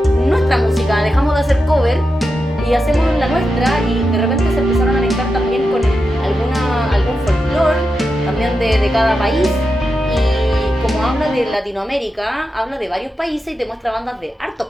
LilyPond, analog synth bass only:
\new Staff \with { instrumentName = "Analog synth bass" } { \clef bass \time 4/4 \key bes \major \tempo 4 = 83 ees,4. d,8 ees,4 ees,8 a,,8 | bes,,4. f,8 bes,,4. r8 | d,4. c,8 d,4 d,8 bes,,8 | c,4. g,,8 c,4. r8 | }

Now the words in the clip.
nuestra música? Dejamos de hacer cover y hacemos la nuestra y de repente se empezaron a mezclar también con alguna algún folclore también de, de cada país y como habla de Latinoamérica, habla de varios países y te muestra bandas de hartos